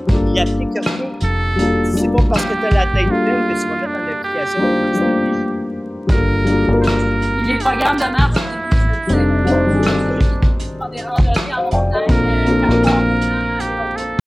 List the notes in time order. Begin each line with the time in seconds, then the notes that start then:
Already playing: F#3 C4 D4 E4 C5
0.07 G1 G3 A#3 D4, kick, closed hi-hat
0.12 F4 A4
0.46 closed hi-hat
0.82 cross-stick, closed hi-hat
1.20 F1 A4, closed hi-hat
1.56 G3 A#3 D4, closed hi-hat
1.61 F4 A4
1.93 G3 A3 D4, closed hi-hat
1.98 A#3 F4 G4
2.18 kick
2.34 G4, cross-stick, closed hi-hat
2.71 kick, closed hi-hat
2.93 G#1
3.06 G3 A#3
3.10 D4 F4 A4
3.86 D4
4.24 G4
4.57 G3 A#3 D4
4.62 F4 C5
4.94 G3 A3
4.98 D4 F4 C5
5.02 A#3
6.07 G1 G3 A#3 D4, kick, closed hi-hat
6.11 F4 A4 A#4
6.44 G3 A#3 D4, closed hi-hat
6.49 F4 A4
6.66 G1 G3 A#3 D4
6.71 F4 A#4
6.81 C5, closed hi-hat
6.87 A#4, cross-stick
7.22 closed hi-hat
7.44 closed hi-hat
7.60 G4, closed hi-hat
7.98 F4, closed hi-hat
8.19 A#1, kick
8.32 D#4, closed hi-hat
8.36 E4, cross-stick
8.71 A1, kick, closed hi-hat
8.93 closed hi-hat
9.07 F1 G3 C4 D4, closed hi-hat
9.12 D4 D#4 A4
9.45 G3 C4 D4, closed hi-hat
9.50 D#4 C5
9.66 G1 G3 C4 D4
9.71 D#3 G#4
9.79 A4, closed hi-hat
9.87 cross-stick
10.21 kick, closed hi-hat
10.43 kick
10.59 closed hi-hat
10.97 closed hi-hat
11.17 F1, kick, closed hi-hat
11.34 cross-stick, closed hi-hat
11.57 C5 F5
11.71 F1 D5 G5, closed hi-hat
11.94 A4 D#5
12.07 A#1 A#3 C4 D4, kick, closed hi-hat
12.11 F4 A4 A#4
12.45 A#3 C4 D4, closed hi-hat
12.50 F4 A4
12.65 A#1 A#3 C4 D4
12.70 F4 A#4, cross-stick
12.83 A#4, cross-stick, closed hi-hat
13.21 closed hi-hat
13.60 G4, closed hi-hat
13.96 A4, closed hi-hat